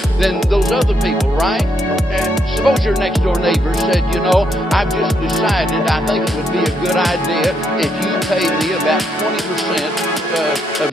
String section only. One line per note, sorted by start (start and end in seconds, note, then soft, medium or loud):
0.04 1.58 E3 medium
0.04 1.58 A3 medium
0.04 2.93 F#4 medium
0.04 1.58 G#4 medium
1.59 2.95 F#2 medium
1.59 2.94 D3 medium
1.59 4.49 A3 medium
1.59 2.94 C#5 medium
2.96 7.79 E3 medium
2.96 4.50 F#4 medium
2.96 4.50 G#4 medium
4.52 6.25 C#4 medium
4.52 10.90 F#4 medium
4.52 6.25 A4 medium
6.27 9.16 A3 medium
6.27 7.82 G#4 medium
7.83 9.18 F#2 medium
7.83 9.18 D3 medium
7.83 9.18 C#5 medium
9.19 10.90 E3 medium
9.19 10.74 A3 medium
9.19 10.74 G#4 loud
10.75 10.90 C#4 medium
10.75 10.90 A4 medium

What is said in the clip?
than those other people, right? Suppose your next door neighbor said, you know, I've just decided I think it would be a good idea if you pay me about 20% uh, of